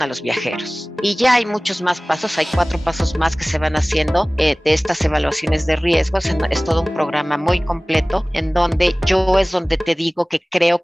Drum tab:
CC |----------------|x---------------|----------------|----------------|
SD |--r---r---------|----r----r--r--r|--r---r--r--r---|----r----r--r--r|
BD |----------------|o--o----o-o-----|o--o--o----o----|o--o----o-o-----|